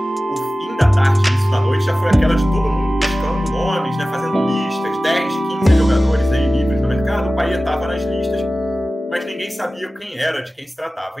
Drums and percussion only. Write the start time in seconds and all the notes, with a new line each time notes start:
0.17 closed hi-hat
0.36 closed hi-hat
0.81 kick, closed hi-hat
0.93 closed hi-hat
1.05 closed hi-hat
1.15 closed hi-hat
1.25 clap, closed hi-hat
2.13 kick, closed hi-hat
3.01 clap, closed hi-hat
3.46 closed hi-hat
5.67 kick, crash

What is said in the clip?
o fim da tarde, início da noite, já foi aquela de todo mundo buscando nomes, né? Fazendo listas, 10, 15 jogadores aí livres no mercado. O Paia estava nas listas mas ninguém sabia quem era, de quem se tratava.